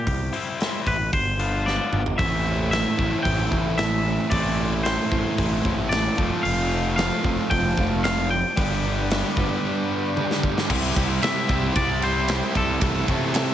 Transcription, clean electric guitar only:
0.00 0.90 G4 medium
0.87 1.13 B4 medium
1.13 1.89 C5 medium
1.66 2.16 D5 medium
2.18 2.70 E5 medium
2.71 3.22 E5 medium
3.23 3.77 G5 loud
3.78 4.33 E5 medium
4.30 4.83 D5 medium
4.83 5.89 C5 medium
5.89 6.40 D5 medium
6.43 6.93 F5 loud
6.96 7.46 F5 medium
7.50 8.00 G5 medium
8.04 8.30 F5 medium
8.30 9.33 G5 medium
11.23 11.76 E5 loud
11.76 12.03 D5 loud
12.04 12.52 C5 medium
12.57 13.53 A4 medium

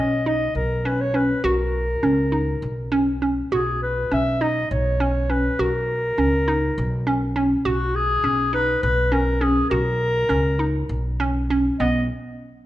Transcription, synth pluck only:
0.00 0.13 C#4 medium
0.26 0.58 D#4 medium
0.85 1.01 C#4 medium
1.14 1.30 C#4 medium
1.44 1.76 F#4 medium
2.03 2.19 C#4 medium
2.32 2.65 D#4 medium
2.92 3.08 C#4 medium
3.22 3.38 C#4 medium
3.52 3.85 F#4 medium
4.12 4.28 C#4 medium
4.41 4.74 D#4 medium
5.00 5.16 C#4 medium
5.30 5.46 C#4 medium
5.59 5.92 F#4 medium
6.18 6.34 C#4 medium
6.48 6.80 D#4 medium
7.07 7.23 C#4 medium
7.36 7.52 C#4 medium
7.65 7.97 F#4 medium
8.24 8.40 C#4 medium
8.53 8.85 D#4 medium
9.12 9.28 C#4 medium
9.41 9.58 C#4 medium
9.71 10.04 F#4 medium
10.29 10.46 C#4 medium
10.59 10.93 D#4 medium
11.20 11.37 C#4 medium
11.50 11.67 C#4 medium
11.80 12.08 B3 medium

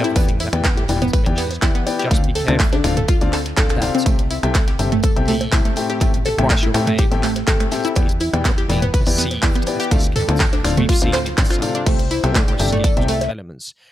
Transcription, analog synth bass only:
0.16 0.49 E2 loud
0.53 0.86 E2 medium
0.89 1.23 E1 loud
1.26 1.59 E2 medium
1.62 1.73 E2 medium
2.11 2.44 D2 loud
2.48 2.81 D2 medium
2.84 3.18 D1 loud
3.21 3.54 D2 medium
3.57 3.91 D1 loud
4.06 4.40 C2 loud
4.43 4.76 C2 medium
4.79 5.13 G1 loud
5.16 5.49 C2 medium
5.52 5.63 C2 medium
6.01 6.35 A1 loud
6.38 6.71 A1 medium
6.74 7.08 A2 loud
7.12 7.44 A1 medium
7.47 7.58 A1 medium
7.96 8.30 E2 loud
8.33 8.66 E2 medium
8.69 9.03 E1 loud
9.07 9.39 E2 medium
9.43 9.53 E2 medium
9.91 10.25 D2 loud
10.29 10.61 D2 medium
10.65 10.98 D1 loud
11.02 11.34 D2 medium
11.38 11.48 A1 loud
11.86 12.20 C2 loud
12.24 12.56 C2 medium
12.60 12.93 G1 loud
12.97 13.30 C2 medium

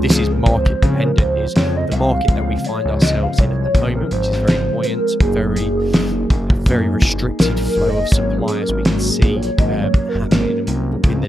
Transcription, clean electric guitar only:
0.08 0.45 C#3 medium
0.08 0.46 F3 medium
0.08 0.46 G#3 medium
0.08 0.44 C4 medium
0.45 0.82 F3 soft
0.45 0.82 G#3 soft
0.45 0.82 C4 medium
0.82 1.19 C#3 medium
0.82 1.19 F3 medium
0.82 1.19 G#3 medium
0.82 1.17 C4 medium
1.18 1.55 F3 soft
1.18 1.56 G#3 soft
1.18 1.55 C4 medium
1.55 1.92 C#3 medium
1.55 1.92 F3 medium
1.55 1.92 G#3 medium
1.55 1.90 C4 medium
1.91 2.28 F3 soft
1.91 2.28 G#3 soft
1.91 2.28 C4 soft
2.28 2.65 C#3 medium
2.28 2.65 F3 medium
2.28 2.66 G#3 medium
2.28 2.66 C4 medium
2.67 3.01 F3 soft
2.67 3.03 G#3 soft
3.01 3.38 C#3 medium
3.01 3.39 F3 medium
3.01 3.38 G#3 medium
3.01 3.40 C4 medium
3.39 3.74 F3 soft
3.39 3.75 G#3 medium
3.74 4.11 C#3 medium
3.74 4.11 F3 medium
3.74 4.11 G#3 medium
3.74 4.10 C4 medium
4.11 4.48 F3 soft
4.11 4.48 G#3 soft
4.11 4.47 C4 medium
4.48 4.84 C#3 medium
4.48 4.85 F3 medium
4.48 4.84 G#3 medium
4.48 4.82 C4 medium
4.84 5.20 F3 soft
4.84 5.21 G#3 soft
4.84 5.20 C4 soft
5.20 5.57 F#3 medium
5.20 5.57 A#3 medium
5.20 5.58 D#4 medium
5.20 5.56 G#4 medium
5.57 5.93 A#3 soft
5.57 5.94 D#4 medium
5.57 5.93 G#4 medium
5.94 6.30 F#3 medium
5.94 6.30 A#3 medium
5.94 6.30 D#4 medium
5.94 6.28 G#4 medium
6.30 6.67 A#3 soft
6.30 6.67 D#4 medium
6.30 6.66 G#4 medium
6.67 7.03 F#3 medium
6.67 7.04 A#3 medium
6.67 7.03 D#4 medium
6.67 7.02 G#4 medium
7.03 7.40 A#3 soft
7.03 7.40 D#4 medium
7.03 7.39 G#4 medium
7.40 7.76 F#3 medium
7.40 7.77 A#3 medium
7.40 7.77 D#4 medium
7.40 7.76 G#4 medium
7.77 8.13 A#3 soft
7.77 8.14 D#4 soft
7.77 8.13 G#4 medium
8.12 8.49 G#2 medium
8.12 8.49 F#3 medium
8.12 8.49 A#3 medium
8.12 8.48 C#4 medium
8.49 8.84 F#3 soft
8.49 8.86 A#3 soft
8.49 8.85 C#4 medium
8.84 9.21 G#2 medium
8.84 9.22 F#3 medium
8.84 9.21 A#3 medium
8.84 9.20 C#4 medium
9.21 9.56 F#3 soft
9.21 9.57 A#3 soft
9.21 9.58 C#4 medium
9.56 9.94 G#2 medium
9.56 9.94 F#3 medium
9.56 9.93 A#3 medium
9.56 9.91 C#4 medium
9.92 10.29 F#3 soft
9.92 10.30 A#3 soft
9.92 10.30 C#4 medium
10.29 10.66 G#2 medium
10.29 10.67 F#3 medium
10.29 10.66 A#3 medium
10.29 10.65 C#4 medium
10.66 11.03 F#3 soft
10.66 11.04 A#3 medium
10.66 11.03 C#4 medium
11.02 11.25 C#3 medium
11.02 11.25 F3 medium
11.02 11.25 G#3 medium
11.02 11.25 C4 medium

